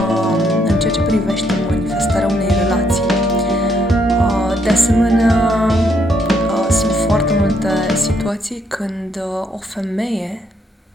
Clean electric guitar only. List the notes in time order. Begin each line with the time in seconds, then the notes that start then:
Already playing: A3 C#4 C#5
0.10 E4
0.30 A3
0.50 E4
0.70 D3
0.90 D4
1.10 A3
1.30 D5
1.50 D3
1.70 D4
1.90 D3
2.10 D4
2.30 G3
2.50 F4
2.70 A#3
2.90 A#4
3.10 G3
3.30 F4
3.50 G3
3.70 F4
3.90 A#3
4.10 F4
4.30 D4
4.50 D5
4.70 A#3
4.90 F4
5.10 A#3
5.30 F4
5.50 A3
5.70 E4
5.90 C#4
6.10 C#5
6.30 A3
6.50 E4
6.70 A3
6.90 E4
7.10 D3
7.30 D4
7.50 A3
7.70 D5
7.90 D3
8.10 D4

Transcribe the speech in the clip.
în ceea ce privește manifestarea unei relații. De asemenea, sunt foarte multe situații când o femeie